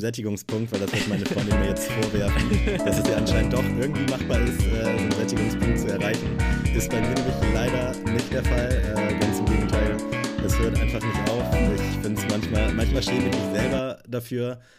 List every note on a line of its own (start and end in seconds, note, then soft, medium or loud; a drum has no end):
0.49 snare medium
0.74 snare medium
0.88 snare medium
1.00 snare medium
1.26 snare medium
1.38 snare medium
1.50 1.71 B1 loud
1.50 2.23 A3 medium
1.50 1.71 D4 medium
1.50 2.23 D4 medium
1.50 1.64 E4 medium
1.50 2.24 E4 medium
1.50 1.63 A4 medium
1.50 2.24 C#5 loud
1.50 1.62 C#5 medium
1.50 kick medium
1.50 closed hi-hat medium
1.63 muted clean electric guitar stroke soft
1.63 closed hi-hat soft
1.76 muted clean electric guitar stroke soft
1.76 closed hi-hat medium
1.89 2.00 B2 medium
1.89 2.00 D4 soft
1.89 2.01 E4 soft
1.89 2.02 A4 soft
1.89 2.02 C#5 medium
1.89 closed hi-hat soft
2.02 muted clean electric guitar stroke soft
2.02 snare loud
2.02 closed hi-hat loud
2.14 2.25 B1 medium
2.14 muted clean electric guitar stroke soft
2.27 2.48 D4 medium
2.27 2.41 E4 medium
2.27 2.40 A4 medium
2.27 2.40 C#5 medium
2.27 kick medium
2.27 closed hi-hat medium
2.40 2.51 B1 medium
2.40 muted clean electric guitar stroke medium
2.40 closed hi-hat soft
2.53 2.74 B2 loud
2.53 muted clean electric guitar stroke soft
2.53 kick medium
2.53 closed hi-hat medium
2.67 muted clean electric guitar stroke soft
2.67 snare soft
2.78 2.97 A3 medium
2.78 2.97 D4 medium
2.78 2.97 E4 medium
2.78 2.98 E5 loud
2.78 closed hi-hat medium
2.92 3.02 C#2 medium
2.92 muted clean electric guitar stroke soft
2.92 snare soft
2.92 closed hi-hat medium
3.04 3.30 A3 medium
3.04 3.29 D4 medium
3.04 3.30 E4 medium
3.04 3.31 C#5 medium
3.04 muted clean electric guitar stroke soft
3.04 snare loud
3.04 closed hi-hat medium
3.17 3.28 B1 medium
3.17 muted clean electric guitar stroke soft
3.17 closed hi-hat soft
3.30 3.41 G1 medium
3.30 4.12 G3 medium
3.30 3.51 B3 medium
3.30 4.13 D4 medium
3.30 4.13 E4 medium
3.30 3.43 E4 medium
3.30 3.42 G4 medium
3.30 4.13 B4 medium
3.30 3.41 B4 medium
3.30 kick loud
3.30 open hi-hat medium
3.42 3.53 F#1 medium
3.42 muted clean electric guitar stroke soft
3.42 closed hi-hat medium
3.56 3.77 G1 loud
3.56 3.77 B3 medium
3.56 3.68 E4 medium
3.56 3.68 G4 medium
3.56 3.67 B4 medium
3.56 closed hi-hat medium
3.68 muted clean electric guitar stroke soft
3.68 closed hi-hat soft
3.81 muted clean electric guitar stroke soft
3.81 closed hi-hat medium
3.93 4.05 G2 medium
3.93 4.06 B3 medium
3.93 4.06 E4 medium
3.93 4.07 G4 medium
3.93 4.07 B4 medium
3.93 closed hi-hat soft
4.07 muted clean electric guitar stroke soft
4.07 snare medium
4.07 closed hi-hat medium
4.19 4.31 E2 medium
4.19 muted clean electric guitar stroke soft
4.33 4.54 B3 medium
4.33 4.46 E4 medium
4.33 4.46 G4 medium
4.33 4.45 B4 medium
4.33 kick medium
4.33 closed hi-hat medium
4.46 4.57 E2 medium
4.46 muted clean electric guitar stroke soft
4.46 closed hi-hat medium
4.59 4.80 G2 medium
4.59 muted clean electric guitar stroke soft
4.59 kick loud
4.59 closed hi-hat medium
4.72 muted clean electric guitar stroke soft
4.72 snare soft
4.84 5.03 G3 medium
4.84 4.98 B3 medium
4.84 5.03 D4 medium
4.84 4.97 E4 medium
4.84 5.03 E4 medium
4.84 4.96 G4 medium
4.84 4.96 B4 medium
4.84 5.03 B4 medium
4.84 closed hi-hat medium
4.97 5.08 F#2 medium
4.97 5.09 B3 medium
4.97 5.09 E4 medium
4.97 5.10 G4 medium
4.97 5.10 B4 medium
4.97 snare soft
4.97 closed hi-hat medium
5.09 5.20 G2 loud
5.09 5.46 G3 medium
5.09 5.46 D4 medium
5.09 5.47 E4 medium
5.09 5.47 B4 medium
5.09 muted clean electric guitar stroke soft
5.09 snare loud
5.09 closed hi-hat medium
5.22 muted clean electric guitar stroke soft
5.22 closed hi-hat soft
5.35 5.46 A1 medium
5.35 5.56 B3 medium
5.35 5.49 E4 medium
5.35 5.48 G4 medium
5.35 5.47 B4 medium
5.35 open hi-hat medium
5.48 5.59 B1 medium
5.48 muted clean electric guitar stroke soft
5.48 closed hi-hat soft
5.61 5.82 C#2 loud
5.61 6.34 F3 loud
5.61 5.82 B3 medium
5.61 6.34 B3 medium
5.61 5.74 D#4 medium
5.61 6.34 D#4 medium
5.61 5.73 F4 medium
5.61 5.72 A#4 medium
5.61 6.35 A#4 loud
5.61 kick medium
5.61 closed hi-hat medium
5.73 muted clean electric guitar stroke soft
5.73 closed hi-hat soft
5.86 muted clean electric guitar stroke soft
5.86 closed hi-hat medium
5.99 6.10 C#3 medium
5.99 6.11 B3 medium
5.99 6.12 D#4 soft
5.99 6.12 F4 medium
5.99 6.12 A#4 medium
5.99 closed hi-hat soft
6.12 muted clean electric guitar stroke soft
6.12 snare medium
6.12 closed hi-hat medium
6.25 6.36 C#2 medium
6.25 muted clean electric guitar stroke soft
6.38 6.59 B3 medium
6.38 6.51 D#4 medium
6.38 6.50 F4 medium
6.38 6.50 A#4 medium
6.38 kick medium
6.38 closed hi-hat medium
6.51 6.61 C#2 medium
6.51 muted clean electric guitar stroke soft
6.51 closed hi-hat medium
6.63 6.85 C#3 loud
6.63 muted clean electric guitar stroke soft
6.63 kick medium
6.63 closed hi-hat medium
6.76 7.02 A#4 soft
6.76 7.02 C#5 soft
6.76 muted clean electric guitar stroke soft
6.76 snare soft
6.89 7.02 B3 medium
6.89 7.02 D#4 medium
6.89 7.01 F4 medium
6.89 7.01 A#4 medium
6.89 closed hi-hat medium
7.02 7.13 D#2 medium
7.02 7.14 B3 medium
7.02 7.14 D#4 medium
7.02 7.15 F4 medium
7.02 7.15 A#4 medium
7.02 7.15 B4 medium
7.02 7.15 D#5 medium
7.02 snare soft
7.02 closed hi-hat medium
7.15 7.27 C#5 medium
7.15 7.28 F5 medium
7.15 muted clean electric guitar stroke soft
7.15 snare loud
7.15 closed hi-hat medium
7.28 7.39 C#2 medium
7.28 7.41 A#4 soft
7.28 7.53 C#5 medium
7.28 muted clean electric guitar stroke soft
7.28 closed hi-hat soft
7.41 7.55 F#1 medium
7.41 8.24 G3 medium
7.41 7.62 G3 medium
7.41 8.24 D4 medium
7.41 7.54 D4 medium
7.41 8.24 E4 medium
7.41 7.53 E4 medium
7.41 8.24 A#4 medium
7.41 7.53 A#4 medium
7.41 kick medium
7.41 open hi-hat medium
7.54 7.67 E1 medium
7.54 muted clean electric guitar stroke soft
7.54 closed hi-hat soft
7.66 7.88 F#1 loud
7.66 7.87 G3 medium
7.66 7.79 D4 medium
7.66 7.79 E4 medium
7.66 7.78 A#4 medium
7.66 closed hi-hat medium
7.79 muted clean electric guitar stroke soft
7.79 closed hi-hat soft
7.93 muted clean electric guitar stroke soft
7.93 closed hi-hat medium
8.05 8.16 F#2 medium
8.05 8.17 G3 soft
8.05 8.18 D4 medium
8.05 8.18 E4 medium
8.05 8.19 A#4 medium
8.05 closed hi-hat soft
8.19 muted clean electric guitar stroke soft
8.19 snare medium
8.19 closed hi-hat loud
8.31 8.42 D2 medium
8.31 muted clean electric guitar stroke soft
8.31 closed hi-hat soft
8.44 8.65 G3 medium
8.44 8.57 D4 medium
8.44 8.57 E4 medium
8.44 8.56 A#4 medium
8.44 kick medium
8.44 closed hi-hat medium
8.57 8.68 D2 medium
8.57 muted clean electric guitar stroke soft
8.57 closed hi-hat medium
8.70 8.91 F#2 medium
8.70 muted clean electric guitar stroke soft
8.70 kick loud
8.70 closed hi-hat medium
8.83 muted clean electric guitar stroke soft
8.83 snare soft
8.83 closed hi-hat soft
8.95 9.14 G3 medium
8.95 9.10 G3 medium
8.95 9.14 D4 medium
8.95 9.09 D4 medium
8.95 9.14 E4 medium
8.95 9.08 E4 medium
8.95 9.14 A#4 medium
8.95 9.07 A#4 medium
8.95 9.20 A#5 medium
8.95 closed hi-hat medium
9.09 9.19 E2 medium
9.09 9.21 G3 medium
9.09 9.22 D4 medium
9.09 9.22 E4 medium
9.09 9.22 A#4 medium
9.09 closed hi-hat soft
9.20 9.32 F#2 loud
9.20 9.57 G3 medium
9.20 9.57 D4 medium
9.20 9.58 E4 medium
9.20 9.28 F#4 medium
9.20 9.69 F#5 medium
9.20 muted clean electric guitar stroke soft
9.20 snare loud
9.20 closed hi-hat medium
9.27 9.61 G4 medium
9.34 muted clean electric guitar stroke soft
9.34 closed hi-hat soft
9.47 9.57 G1 medium
9.47 9.68 G3 medium
9.47 9.61 D4 medium
9.47 9.60 E4 medium
9.47 9.60 A#4 loud
9.47 kick medium
9.47 open hi-hat medium
9.61 9.73 A#1 medium
9.61 muted clean electric guitar stroke soft
9.61 closed hi-hat soft
9.72 9.94 B1 medium
9.72 10.45 A3 loud
9.72 10.45 D4 medium
9.72 9.94 D4 medium
9.72 10.45 E4 medium
9.72 9.87 E4 medium
9.72 9.86 A4 medium
9.72 10.46 C#5 loud
9.72 9.86 C#5 medium
9.72 kick loud
9.72 closed hi-hat medium
9.86 muted clean electric guitar stroke soft
9.86 closed hi-hat soft
9.99 muted clean electric guitar stroke soft
9.99 closed hi-hat medium
10.12 10.22 B2 medium
10.12 10.24 D4 soft
10.12 10.25 E4 medium
10.12 10.25 A4 medium
10.12 10.25 C#5 medium
10.12 closed hi-hat soft
10.24 muted clean electric guitar stroke soft
10.24 snare medium
10.24 closed hi-hat loud
10.38 10.48 B1 medium
10.38 muted clean electric guitar stroke soft
10.49 10.71 D4 medium
10.49 10.64 E4 medium
10.49 10.64 A4 medium
10.49 10.63 C#5 loud
10.49 kick medium
10.49 closed hi-hat medium
10.63 10.73 B1 medium
10.63 muted clean electric guitar stroke soft
10.63 closed hi-hat medium
10.75 10.96 B2 loud
10.75 muted clean electric guitar stroke soft
10.75 kick loud
10.75 closed hi-hat medium
10.88 muted clean electric guitar stroke soft
10.88 snare soft
11.01 11.15 D4 medium
11.01 11.14 E4 medium
11.01 11.14 A4 medium
11.01 11.13 C#5 medium
11.01 11.14 B5 medium
11.01 closed hi-hat medium
11.14 11.25 C#2 medium
11.14 11.26 D4 medium
11.14 11.27 E4 soft
11.14 11.27 A4 medium
11.14 11.27 C#5 medium
11.14 11.26 F#5 medium
11.14 11.27 A5 medium
11.14 snare soft
11.14 closed hi-hat medium
11.26 11.40 D5 medium
11.26 11.39 F#5 medium
11.26 muted clean electric guitar stroke soft
11.26 snare loud
11.26 closed hi-hat medium
11.39 11.50 B1 loud
11.39 11.65 C#5 soft
11.39 11.64 E5 medium
11.39 muted clean electric guitar stroke soft
11.39 closed hi-hat soft
11.52 11.63 G1 medium
11.52 12.34 G3 medium
11.52 11.73 B3 medium
11.52 12.35 D4 medium
11.52 12.35 E4 medium
11.52 11.65 E4 medium
11.52 11.65 G4 loud
11.52 12.35 B4 medium
11.52 11.65 B4 medium
11.52 kick loud
11.52 open hi-hat medium
11.65 11.76 F#1 medium
11.65 muted clean electric guitar stroke soft
11.65 closed hi-hat soft
11.78 11.99 G1 medium
11.78 11.99 B3 medium
11.78 11.91 E4 medium
11.78 11.91 G4 medium
11.78 11.90 B4 medium
11.78 closed hi-hat medium
11.91 muted clean electric guitar stroke soft
11.91 closed hi-hat soft
12.04 muted clean electric guitar stroke soft
12.04 closed hi-hat medium
12.17 12.27 G2 medium
12.17 12.29 B3 medium
12.17 12.29 E4 medium
12.17 12.30 G4 medium
12.17 12.30 B4 medium
12.17 closed hi-hat soft
12.29 muted clean electric guitar stroke soft
12.29 snare medium
12.29 closed hi-hat medium
12.43 12.53 E2 medium
12.43 muted clean electric guitar stroke soft
12.55 12.76 B3 medium
12.55 12.69 E4 medium
12.55 12.68 G4 medium
12.55 12.67 B4 medium
12.55 kick medium
12.55 closed hi-hat medium
12.68 12.79 E2 medium
12.68 muted clean electric guitar stroke soft
12.68 closed hi-hat medium
12.81 13.02 G2 loud
12.81 muted clean electric guitar stroke soft
12.81 kick loud
12.81 closed hi-hat medium
12.94 muted clean electric guitar stroke soft
12.94 snare soft
13.07 13.25 G3 medium
13.07 13.20 B3 medium
13.07 13.25 D4 medium
13.07 13.20 E4 medium
13.07 13.25 E4 medium
13.07 13.19 G4 medium
13.07 13.26 B4 medium
13.07 13.18 B4 loud
13.07 closed hi-hat medium
13.19 13.30 F#2 medium
13.19 13.31 B3 medium
13.19 13.32 E4 medium
13.19 13.32 G4 medium
13.19 13.32 B4 medium
13.19 snare soft
13.19 closed hi-hat medium
13.32 13.43 G2 loud
13.32 13.69 G3 medium
13.32 13.69 D4 medium
13.32 13.69 E4 medium
13.32 13.69 A4 medium
13.32 13.57 E5 medium
13.32 muted clean electric guitar stroke soft
13.32 snare loud
13.32 closed hi-hat medium
13.45 muted clean electric guitar stroke soft
13.45 closed hi-hat soft
13.58 13.69 A1 medium
13.58 13.79 B3 medium
13.58 13.71 E4 medium
13.58 13.71 G4 medium
13.58 13.69 B4 medium
13.58 13.79 A5 medium
13.58 open hi-hat medium
13.71 13.79 B1 medium
13.71 muted clean electric guitar stroke soft
13.71 closed hi-hat soft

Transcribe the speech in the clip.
Sättigungspunkt, weil das wird meine Freundin mir jetzt vorwerfen, dass es ja anscheinend doch irgendwie machbar ist, äh, so einen Sättigungspunkt zu erreichen. Ist bei mir nämlich leider nicht der Fall. Äh, ganz im Gegenteil, es hört einfach nicht auf. Ich finde es manchmal, manchmal schäme ich mich selber dafür,